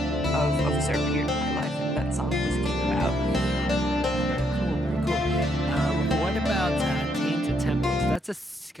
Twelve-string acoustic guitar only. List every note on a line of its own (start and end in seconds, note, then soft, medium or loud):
0.00 0.25 D4 medium
0.24 0.59 E4 medium
0.59 0.93 C4 medium
0.94 1.28 D4 medium
1.28 1.62 C4 medium
1.63 1.97 D4 medium
2.32 2.66 F4 medium
2.66 3.00 D4 medium
3.00 3.35 E4 medium
3.35 3.69 C4 medium
3.69 4.04 D4 medium
4.04 4.38 C4 medium
4.38 4.73 D4 medium
5.07 5.42 F4 medium
5.42 5.77 D4 medium
5.76 6.11 E4 medium
6.11 6.45 C4 medium
6.46 6.80 D4 medium
6.80 7.14 C4 medium
7.15 7.49 D4 medium
7.84 8.15 F4 medium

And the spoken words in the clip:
of, of a Mm. certain period of my life, and that song just came about. It's very cool, very cool. Um, what about uh, Tainted Temples? That's a